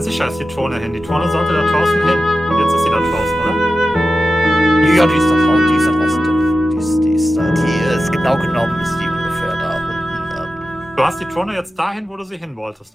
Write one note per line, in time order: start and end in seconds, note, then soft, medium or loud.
0.00 1.07 E2 soft
0.00 0.58 G#3 soft
0.00 1.10 F#4 soft
0.00 1.02 G#4 medium
0.00 2.98 B4 soft
0.00 2.96 E5 soft
0.00 1.10 F#5 medium
0.00 0.52 B5 medium
0.07 2.01 B3 soft
0.07 0.58 E4 soft
0.59 1.54 G#3 soft
0.59 1.54 E4 soft
1.07 3.93 E2 soft
1.07 2.45 G#4 medium
1.55 2.49 G#3 soft
1.55 2.02 E4 soft
2.03 2.97 B3 soft
2.03 2.49 E4 soft
2.50 3.44 G#3 soft
2.50 2.97 E4 soft
2.50 2.97 C#5 medium
2.95 4.96 B3 soft
2.95 3.45 E4 soft
2.95 3.96 B4 medium
3.45 3.98 G#3 soft
3.45 3.98 E4 soft
3.95 7.44 E2 soft
3.95 4.99 A4 medium
4.44 5.50 A3 soft
4.44 4.96 D#4 soft
4.97 6.11 B3 soft
4.97 5.50 D#4 soft
4.97 6.78 F#4 medium
5.51 6.75 A3 soft
5.51 6.11 D#4 soft
6.12 7.59 B3 soft
6.12 6.75 D#4 soft
6.76 7.43 A3 soft
6.76 7.43 D#4 soft
7.37 11.51 E1 soft
7.37 11.50 E4 soft
7.44 11.56 B1 soft
7.50 11.62 E3 soft
7.55 11.68 G#3 soft
7.60 11.73 B3 soft
7.66 11.78 E4 soft